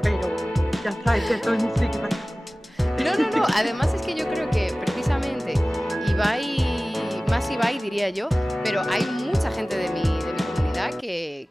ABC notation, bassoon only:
X:1
M:4/4
L:1/16
Q:"Swing 16ths" 1/4=87
K:Bm
V:1 name="Bassoon" clef=bass
E,,3 D,, z2 E,,2 A,,2 C,2 z4 | B,,3 B,, z2 A,,2 D,,2 D,,2 E,,2 B,,2 | E,,3 D,, z2 E,,2 A,,2 C,2 z4 | B,,3 B,, z2 A,,2 D,,2 D,,2 E,,2 B,,2 |]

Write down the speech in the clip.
pero ya está, es que soy muy friki para estas cosas. No, no, no, además es que yo creo que precisamente Ibai, más Ibai diría yo, pero hay mucha gente de mi, de mi comunidad que,